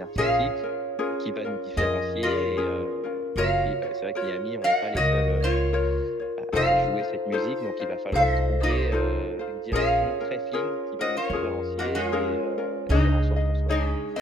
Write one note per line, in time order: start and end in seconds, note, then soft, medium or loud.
0.00 0.18 D#4 soft
0.00 0.15 F4 medium
0.00 0.18 F4 medium
0.00 0.13 G#4 medium
0.00 0.17 C#5 medium
0.00 0.22 C#5 medium
0.16 0.47 A#1 medium
0.16 0.64 C#4 medium
0.16 0.64 F4 medium
0.16 0.64 G#4 medium
0.16 1.74 G#4 medium
0.16 0.62 A#4 medium
0.16 1.73 C#5 medium
0.16 1.77 F5 medium
0.63 0.97 C#4 soft
0.63 0.98 F4 soft
0.63 0.97 A#4 medium
0.99 1.44 C#4 medium
0.99 1.45 F4 medium
0.99 1.44 G#4 medium
0.99 1.43 A#4 medium
1.45 1.77 C#4 soft
1.45 1.77 F4 medium
1.45 1.78 A#4 medium
1.77 2.80 F2 medium
1.77 2.24 C#4 medium
1.77 2.24 F4 medium
1.77 2.23 G#4 medium
1.77 2.21 G#4 medium
1.77 2.21 A#4 medium
1.77 2.23 A#4 medium
1.77 2.25 D#5 medium
2.23 2.57 C#4 soft
2.23 3.32 F4 medium
2.23 2.57 F4 soft
2.23 3.32 A#4 medium
2.23 2.57 A#4 medium
2.23 3.38 C#5 medium
2.57 3.04 C#4 medium
2.57 3.04 F4 medium
2.57 3.03 G#4 medium
2.57 3.02 A#4 medium
3.04 3.37 C#4 soft
3.04 3.36 F4 soft
3.04 3.36 A#4 soft
3.36 3.66 F#1 medium
3.36 3.83 F4 medium
3.36 3.83 F#4 medium
3.36 3.83 A#4 medium
3.36 4.60 A#4 medium
3.36 4.59 C#5 medium
3.36 3.82 C#5 medium
3.36 4.26 F5 medium
3.83 4.15 F4 soft
3.83 4.15 F#4 soft
3.83 4.15 C#5 medium
4.15 4.62 F4 medium
4.15 4.61 F#4 medium
4.15 4.61 A#4 medium
4.15 4.60 C#5 medium
4.26 4.64 D#5 medium
4.62 4.93 F#4 soft
4.62 4.95 A#4 medium
4.62 4.94 C#5 medium
4.62 4.94 D#5 medium
4.62 4.96 F#5 loud
4.93 5.99 C#2 medium
4.93 5.41 F#4 medium
4.93 5.41 A#4 medium
4.93 5.40 A#4 medium
4.93 5.39 C#5 medium
4.93 5.44 D#5 loud
4.98 5.40 F#4 medium
5.40 5.72 F4 soft
5.40 6.51 A#4 medium
5.40 5.73 C#5 medium
5.40 6.59 C#5 medium
5.45 6.52 F4 medium
5.73 6.20 F4 medium
5.73 6.20 A#4 medium
5.73 6.18 C#5 medium
6.20 6.52 F4 soft
6.20 6.52 C#5 medium
6.52 6.84 F1 medium
6.52 7.00 D#4 medium
6.52 6.99 F4 medium
6.52 7.00 A4 medium
6.52 8.10 A4 medium
6.52 6.98 C5 medium
6.52 8.10 C5 medium
6.52 7.64 F5 loud
6.99 7.32 D#4 soft
6.99 7.33 F4 soft
6.99 7.33 C5 medium
7.32 7.80 D#4 medium
7.32 7.79 F4 medium
7.32 7.79 A4 medium
7.32 7.79 C5 medium
7.64 8.15 D#5 loud
7.80 8.13 D#4 soft
7.80 8.13 F4 medium
7.80 8.13 C5 medium
8.12 9.16 C2 medium
8.12 8.60 D#4 medium
8.12 8.60 F4 medium
8.12 8.59 A4 medium
8.12 8.58 A4 medium
8.12 8.57 C5 medium
8.12 8.59 C5 medium
8.12 8.33 E5 medium
8.33 8.62 D#5 medium
8.60 8.91 D#4 soft
8.60 9.70 D#4 medium
8.60 8.92 F4 soft
8.60 9.69 A4 medium
8.60 8.93 C5 medium
8.60 9.78 C5 medium
8.92 9.39 D#4 medium
8.92 9.39 F4 medium
8.92 9.39 A4 medium
8.92 9.38 C5 medium
9.39 9.73 D#4 soft
9.39 9.73 F4 soft
9.39 9.72 C5 medium
9.72 10.02 A#1 medium
9.72 10.19 C#4 medium
9.72 10.19 F4 medium
9.72 10.19 G#4 medium
9.72 10.96 G#4 medium
9.72 10.19 A#4 medium
9.72 10.95 C#5 medium
9.72 11.01 F5 medium
10.20 10.53 C#4 soft
10.20 10.53 F4 soft
10.20 10.53 A#4 soft
10.53 10.99 C#4 medium
10.53 10.99 F4 medium
10.53 10.99 G#4 medium
10.53 10.98 A#4 medium
10.99 11.33 C#4 soft
10.99 11.33 F4 soft
10.99 11.15 F#4 medium
10.99 11.32 A#4 soft
10.99 11.15 C5 medium
10.99 11.17 D#5 medium
11.17 11.94 F4 medium
11.17 12.54 A#4 medium
11.17 12.54 C#5 medium
11.30 12.34 F2 medium
11.30 11.79 G#4 medium
11.34 11.79 C#4 medium
11.34 11.78 F4 medium
11.34 11.77 A#4 medium
11.78 11.85 A#3 medium
11.78 12.12 C#4 soft
11.78 12.12 F4 soft
11.78 11.84 F#4 medium
11.78 12.11 A#4 soft
11.78 11.87 D#5 medium
11.95 12.87 G#3 medium
11.95 12.89 F4 medium
11.95 12.87 C#5 medium
12.12 12.58 C#4 medium
12.12 12.57 F4 medium
12.12 12.58 G#4 medium
12.12 12.57 A#4 medium
12.58 12.91 C#4 soft
12.58 12.91 F4 medium
12.58 12.91 A#4 medium
12.89 13.93 C#2 loud
12.89 13.66 G#3 medium
12.89 13.72 D#4 medium
12.89 13.37 D#4 medium
12.89 13.66 G#4 medium
12.89 13.36 G#4 medium
12.89 13.37 C#5 medium
12.89 13.35 D#5 medium
13.36 13.68 D#4 soft
13.36 13.68 G#4 soft
13.36 13.69 D#5 medium
13.69 14.14 G#3 medium
13.69 13.88 D4 medium
13.69 14.16 D#4 medium
13.69 14.12 G#4 medium
13.69 14.16 G#4 medium
13.69 14.16 C#5 medium
13.69 14.15 D#5 medium
13.88 14.18 C#4 medium
14.16 14.20 C4 medium
14.16 14.20 G#4 medium
14.16 14.20 D#5 medium